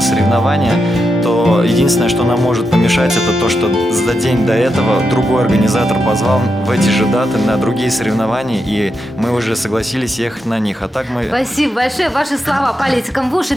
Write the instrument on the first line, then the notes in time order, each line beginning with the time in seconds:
steel-string acoustic guitar
Already playing: C3 G3 C4 E4 G4
0.19 G2
0.69 A#2 F3 D4 F4 A#4
0.96 D4
1.45 F3
1.71 F4
1.97 G4
2.21 A#2
2.72 F3 A4
2.98 D4
3.10 F4
3.47 C4
3.73 A4
3.98 C5
4.23 C3
4.74 C3 G3 D4 G4
4.99 D4
5.49 G3
5.74 G4
6.00 G4
6.25 G2
6.75 C3 G3 C4
6.81 E4 G4